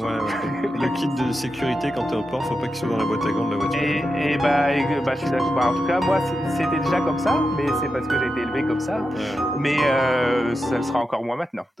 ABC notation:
X:1
M:3/4
L:1/8
Q:1/4=148
K:Bbdor
V:1 name="Upright piano"
d' c'3 b2 | =a2 f2 a2 | b3 c' d'2 | d'3 z a2 |
[K:Bbm] b3 c' d'2 | b3 e' d'2 | c'2 e'2 g'2- | g'4 e'2 |
c' b3 =a2 |]
V:2 name="Upright piano"
[B,,,B,,]2 [F,DF]2 [F,DF]2 | [C,,,C,,]2 [F,EF]2 [F,EF]2 | [D,,,D,,]2 [F,DF]2 [F,DF]2 | [D,,,D,,]2 [F,DF]2 [F,DF]2 |
[K:Bbm] [D,,,D,,]2 [F,DF]2 [F,DF]2 | [D,,,D,,]2 [F,DF]2 [F,DF]2 | [E,,,E,,]2 [B,CG]2 [B,CG]2 | [E,,,E,,]2 [B,CG]2 [B,CG]2 |
[=E,,,=E,,]2 [B,^C=G]2 [B,CG]2 |]